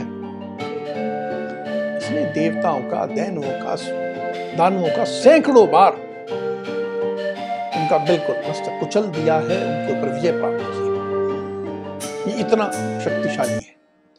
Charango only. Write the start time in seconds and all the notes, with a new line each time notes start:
Already playing: G4 A#4 D5 G5 A#5
0.22 A#4 D5 G5 A#5
0.41 A#4 D5 A#5
0.58 A4 D5 F#5
0.94 A4 D5 F#5
1.11 D5 F#5
1.31 A4 D5 F#5
1.66 A4 D5 F#5
1.83 D5 F#5
2.02 A4 D5 F#5
2.38 A4 D5 F#5
2.55 D5 F#5
2.71 A4 D5 F#5
3.08 A4 D5 F#5
3.25 D5 F#5
3.44 A4 C5 F5
3.79 A4 C5 F5
3.96 C5 F5
4.14 A4 C5 F5
4.50 A4 C5 F5
4.68 C5 F5
4.85 A4 C5 F5
5.20 A4 C5 F5
5.41 C5 F5
5.59 A4 C5 F5
5.94 A4 C5 F5
6.11 C5 F5
6.30 G4 A#4 D5 G5 A#5
6.65 A#4 D5 G5 A#5
6.83 A#4 D5 A#5
7.01 G4 A#4 D5 G5 A#5
7.36 A#4 D5 G5 A#5
7.55 A#4 D5 A#5
7.72 G4 A#4 D5 G5 A#5
8.08 A#4 D5 G5 A#5
8.26 A#4 D5 A#5
8.44 G4 A#4 D5 G5 A#5
8.79 A#4 D5 G5 A#5
8.95 A#4 D5 A#5
9.15 A#4 D5 F5
9.51 A#4 D5 F5
9.69 D5 F5
9.87 A#4 D5 F5
10.22 A#4 D5 F5
10.41 D5 F5
10.58 G4 A#4 D5 G5 A#5
10.93 A#4 D5 G5 A#5
11.11 A#4 D5 A#5
11.29 G4 A#4 D5 G5 A#5
11.65 A#4 D5 G5 A#5
11.84 A#4 D5 A#5
12.01 A4 D5 F#5
12.37 A4 D5 F#5
12.55 D5 F#5
12.73 A4 D5 F#5
13.10 A4 D5 F#5
13.28 D5 F#5
13.46 A4 D5 F#5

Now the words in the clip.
है। जी। इसने देवताओं का दैनवों का दानवों का सैकड़ों बार उनका बिल्कुल मस्तक कुचल दिया है उनके ऊपर विजय प्राप्त की है। ये इतना शक्तिशाली है।